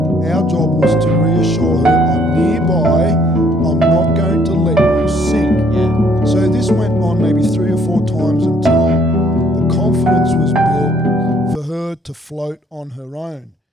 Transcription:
Already playing: F#2 D#3 F#3 B3 B4 D#5 F#5 B5
0.10 F#2
0.33 F#3 B3
0.59 D#3
0.82 A1 C5
1.10 E3
1.35 A3 E4
1.60 E2
1.85 E3 F#5
2.14 E2
2.37 A3 E4
2.61 E3
2.85 E2 E5
3.10 E3
3.35 A3 E4
3.59 E2
3.81 E3 E5
4.07 E2
4.30 A3 E4
4.54 E3
4.77 D2 D5
5.04 F#3
5.26 A3 D4
5.51 A2
5.76 F#3
5.99 A2
6.22 A3 D4
6.46 F#3
6.68 A2 A4
6.96 F#3
7.20 A3 D4
7.44 A2
7.68 F#3
7.95 A2
8.19 A3 D4
8.42 F#3
8.65 E2 E5
8.90 E3
9.13 G3 B3
9.36 B2
9.61 E3
9.85 B2
10.06 G3 B3 F#5
10.32 E3
10.56 B2 G5
10.80 E3
11.04 G3 B3
11.29 B2
11.52 E3

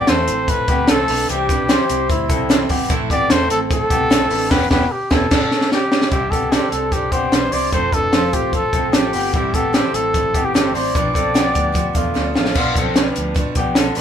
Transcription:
Already playing: D5
0.07 E2 A2 E3 A3 C4 E4 A4 C5, snare, closed hi-hat
0.27 A1 A3 C4 E4, closed hi-hat
0.48 E3 A3 C4 E4 B4, kick, closed hi-hat
0.68 D2 B3 C4 E4 G4, kick, closed hi-hat
0.72 A3
0.88 C2 A2 E3 A3 C4 E4 A4, snare, closed hi-hat
1.08 B1 A3 C4 D4 E4 B4, open hi-hat
1.29 C2 C3 E3 G3 C4 E4 G4, closed hi-hat
1.49 G3 C4 D4 E4 B4, kick, closed hi-hat
1.68 C3 E3 G3 C4 E4 C5, snare, closed hi-hat
1.89 C2 G3 C4 E4, closed hi-hat
2.09 D2 E3 G3 C4 E4, kick, closed hi-hat
2.28 C2 G3 C4 E4 A4, kick, closed hi-hat
2.49 C3 E3 G3 C4 E4, snare, closed hi-hat
2.69 G1 G3 B3 C4 E4 G4, kick, open hi-hat
2.89 A1 A2 E3 A3 C4 E4, kick, closed hi-hat
3.10 A1 A3 B3 C4 E4 G4 D5, kick, closed hi-hat
3.30 E2 A2 E3 A3 C4 E4 A4 C5, snare, closed hi-hat
3.50 A1 A3 C4 E4 A4, closed hi-hat
3.70 E3 A3 C4 E4 A4, kick, closed hi-hat
3.90 C2 A3 B3 C4 E4 G4, kick, closed hi-hat
4.10 B1 A2 E3 A3 C4 E4 A4, snare, closed hi-hat
4.30 A1 A3 C4 D4 E4 B4, open hi-hat
4.50 E1 E3 B3 E4 G4 B4, kick, snare, crash
4.71 E1 B3 E4 G4 B4, kick, snare
4.92 G4
5.10 E1 B3 E4 G4 A4 B4, kick, snare
5.31 G1 G3 B3 D4 A4, kick, snare, crash
5.51 snare
5.61 snare
5.72 G4, snare
5.92 snare
6.02 snare
6.11 C2 C3 E3 G3 C4 D4 E4 G4, kick, closed hi-hat
6.31 C2 B3 C4 D4 G4 A4, kick, closed hi-hat
6.52 C3 E3 C4 D4 G4 A4, snare, closed hi-hat
6.71 C2 C4 D4 G4 A4, closed hi-hat
6.92 E3 C4 D4 G4, kick, closed hi-hat
7.12 B3 C4 D4 G4 C5, kick, closed hi-hat
7.32 B1 C3 E3 C4 D4 G4 B4, snare, closed hi-hat
7.52 C2 C4 D4 E4 G4 C5 D5, open hi-hat
7.72 F1 F3 A3 C4 F4 A4 C5, kick, closed hi-hat
7.92 A3 C4 D4 F4 A4 B4, kick, closed hi-hat
8.13 F3 A3 C4 F4 C5, snare, closed hi-hat
8.32 A1 A3 C4 F4 G4, kick, closed hi-hat
8.53 F3 A3 C4 F4 A4, kick, closed hi-hat
8.73 B1 A3 C4 F4 A4, kick, closed hi-hat
8.92 A1 F3 A3 C4 F4 G4, snare, closed hi-hat
9.12 G1 A3 B3 C4 F4 G4, open hi-hat
9.33 A1 A2 E3 G3 C4 E4 G4, kick, closed hi-hat
9.53 A1 G3 B3 C4 E4 G4 A4, kick, closed hi-hat
9.73 A2 E3 G3 C4 E4 G4 A4, snare, closed hi-hat
9.93 A1 G3 C4 E4 A4, closed hi-hat
10.13 E3 G3 C4 E4, kick, closed hi-hat
10.34 G3 B3 C4 E4 G4, kick, closed hi-hat
10.45 G4
10.54 G1 A2 E3 G3 C4 E4 A4, snare, closed hi-hat
10.74 A1 G3 C4 E4 C5 D5, open hi-hat
10.95 B1 B2 F3 B3 D4 B4, kick, closed hi-hat
11.14 F3 B3 C4 D4 A4, kick, closed hi-hat
11.34 B2 F3 B3 D4 G4, snare, closed hi-hat
11.54 D2 F3 B3 D4, kick, closed hi-hat
11.72 B2 F3 B3 D4, kick, closed hi-hat
11.93 E2 F3 A3 B3 D4 F4, kick, closed hi-hat
12.14 D2 B2 F3 B3 D4, snare
12.34 A1 F3 A3 B3 D4 F4, snare
12.45 snare
12.54 B1 B2 F3 B3 D4 F4, kick, crash
12.74 B1 F3 B3 D4 A4, kick, closed hi-hat
12.79 C4
12.94 B2 F3 B3 D4 B4, snare, closed hi-hat
12.99 D4
13.15 D2 F3 B3 D4, closed hi-hat
13.34 B2 F3 B3 D4, kick, closed hi-hat
13.55 B1 F3 B3 D4 G4, kick, closed hi-hat
13.75 B2 F3 B3 D4 A4, snare, closed hi-hat
13.95 A1 B3 D4 B4, open hi-hat

